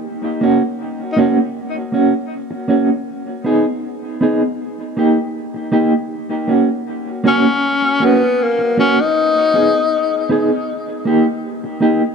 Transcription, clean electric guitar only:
X:1
M:4/4
L:1/16
Q:1/4=79
K:F#mix
V:1 name="Clean electric guitar"
z2 [A,CF] z3 [A,CF] z3 [A,CF] z3 [A,CF] z | z2 [B,DG] z3 [B,DG] z3 [A,D=G] z3 [A,DG] z | z2 [A,CF] z3 [A,CF] z3 [A,CF] z3 [A,CF] z | z2 [B,DG] z3 [B,DG] z3 [A,D=G] z3 [A,DG] z |]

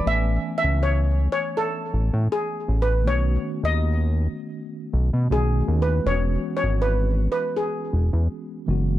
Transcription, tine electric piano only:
X:1
M:4/4
L:1/8
Q:"Swing 16ths" 1/4=80
K:E
V:1 name="Tine electric piano"
[E,A,B,Cg]8 | [D,A,B,CF]6 [C,D,A,B,CF]2 | [E,G,B,CF]6- [E,G,B,CF] [E,G,B,CF] |]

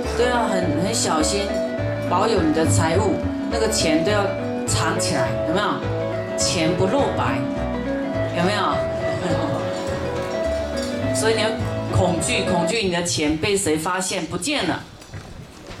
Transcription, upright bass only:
X:1
M:4/4
L:1/8
Q:"Swing" 1/4=208
K:A
V:1 name="Upright bass" clef=bass
D,,3 z A,,,3 z | D,,3 z A,,,3 z | E,, z G,, z F,, z E,, z | D,,3 z A,,,3 z |
A,,,3 z E,,,3 z | A,,,3 z E,,,3 z | E,,,3 z B,,,3 z | [K:Amix] A,,,3 z E,,,3 z |
A,,,3 z E,,,3 z | D,,3 z A,,,3 z | A,,,3 z E,,,3 z |]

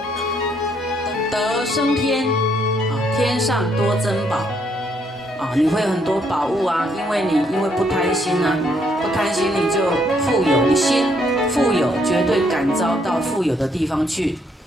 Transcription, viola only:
X:1
M:3/4
L:1/8
Q:1/4=162
K:C#dor
V:1 name="Viola"
G4 B2 | [K:E] A6- | A4 c2 | A2 B2 c2 |
B4- B z | E,2 E,2 E,2 | E,2 E,2 E,2 | D,2 D,2 D,2 |
E,2 E,2 E,2 | C2 C2 C2 | B,2 B,2 B,2 | G,2 A,2 B,2 |]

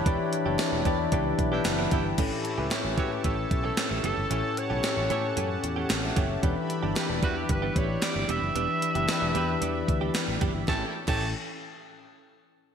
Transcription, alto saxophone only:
X:1
M:4/4
L:1/16
Q:1/4=113
K:Amix
V:1 name="Alto saxophone"
z16 | z6 F G A3 A3 A2- | A2 c8 z6 | z6 F G B2 c2 d2 e2- |
e12 z4 | a z2 a2 z8 z3 |]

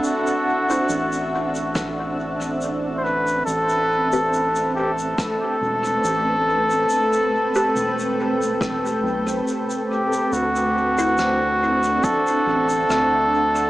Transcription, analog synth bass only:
X:1
M:4/4
L:1/8
Q:"Swing 16ths" 1/4=70
K:Dmix
V:1 name="Analog synth bass" clef=bass
z2 A,,,6 | A,,,4 z E,,, A,,,2 | z2 E,,,3 B,,, z2 | D,,4 z A,,, D,,2 |]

